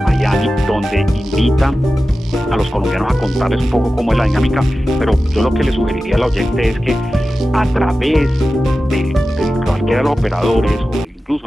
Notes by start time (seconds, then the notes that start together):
0.05 C2 G5, kick, closed hi-hat, long guiro
0.13 G5
0.20 G5
0.32 G2 D#4 G4 C5 F5 A5, cross-stick, closed hi-hat, short guiro
0.41 A5
0.45 D#4 G4 C5 A5, closed hi-hat
0.56 A5, kick, closed hi-hat, short guiro
0.64 A5
0.71 A5
0.83 D#5 G5, closed hi-hat, short guiro
0.95 G2 D#4 G4 D5, closed hi-hat
1.08 kick, cross-stick, closed hi-hat, long guiro
1.32 C2 D#4 G4 A4, cross-stick, closed hi-hat
1.46 D#4 G4 A4, closed hi-hat
1.58 kick, cross-stick, closed hi-hat, short guiro
1.72 C2
1.83 D#4 G4 D5, closed hi-hat
1.97 cross-stick, closed hi-hat
2.08 A#1, kick, closed hi-hat, long guiro
2.33 D4 F4 A#4, cross-stick, closed hi-hat, short guiro
2.46 A#1 D4 F4 A4, closed hi-hat
2.59 kick, closed hi-hat, short guiro
2.74 A#1
2.83 D4 F4 A#4, cross-stick, closed hi-hat, short guiro
2.98 closed hi-hat
3.09 B1 B4, kick, closed hi-hat, long guiro
3.22 cross-stick
3.34 B3 D4 G4, closed hi-hat
3.48 B3 D4 G4, closed hi-hat
3.59 kick, closed hi-hat, short guiro
3.74 B3 D4 G4
3.84 closed hi-hat
3.98 cross-stick, closed hi-hat
4.10 C2 C5, kick, closed hi-hat, long guiro
4.35 C4 D#4 G4, cross-stick, closed hi-hat, short guiro
4.49 C2 C4 D#4 G4, closed hi-hat
4.61 kick, closed hi-hat, short guiro
4.76 C#2
4.87 C4 D#4 G4, cross-stick, closed hi-hat, short guiro
5.00 closed hi-hat
5.12 D2, kick, closed hi-hat, long guiro
5.26 cross-stick
5.37 A3 D4 F4, closed hi-hat
5.51 A3 D4 F4, closed hi-hat
5.62 kick, cross-stick, closed hi-hat, short guiro
5.77 A3 D4 F4
5.87 A4, closed hi-hat
6.01 cross-stick, closed hi-hat
6.12 A#1 A#4, kick, closed hi-hat, long guiro
6.38 A#3 D4 F4, cross-stick, closed hi-hat, short guiro
6.52 A#1 A#3 D4 G4, closed hi-hat
6.63 kick, closed hi-hat, short guiro
6.77 A#1
6.88 A#3 D4 F4, cross-stick, closed hi-hat, short guiro
7.03 closed hi-hat
7.13 B1 D5, kick, closed hi-hat, long guiro
7.29 cross-stick
7.40 B3 D4 G4, closed hi-hat
7.53 B3 D4 G4, closed hi-hat
7.63 kick, closed hi-hat, short guiro
7.78 B3 D4 G4
7.90 closed hi-hat
8.03 cross-stick, closed hi-hat
8.14 C2 A#4, kick, closed hi-hat, long guiro
8.40 C4 D#4 G4, cross-stick, closed hi-hat, short guiro
8.53 C2 C4 D#4 G4, closed hi-hat
8.65 C5, kick, closed hi-hat, short guiro
8.78 C#2
8.90 C4 D#4 G4, cross-stick, closed hi-hat, short guiro
9.04 closed hi-hat
9.15 D2 D5, kick, closed hi-hat, long guiro
9.29 cross-stick
9.39 F1 A3 D4 F4 A4, closed hi-hat
9.54 A3 D4 F4, closed hi-hat
9.66 G1, kick, cross-stick, closed hi-hat, short guiro
9.80 A3 D4 F4
9.88 A1 A#4, closed hi-hat
10.05 cross-stick, closed hi-hat
10.17 A#1, kick, closed hi-hat, long guiro
10.42 A#3 D4 F4, cross-stick, closed hi-hat, short guiro
10.55 A#1 A#3 D4 G4, closed hi-hat
10.65 C5, kick, closed hi-hat, short guiro
10.81 A#1
10.93 A#3 D4 G4, cross-stick, closed hi-hat, short guiro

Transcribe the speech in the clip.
Miami, donde invitan a los colombianos a contarles un poco cómo es la dinámica, pero yo lo que le sugeriría al oyente es que a través de, de cualquiera de los operadores o incluso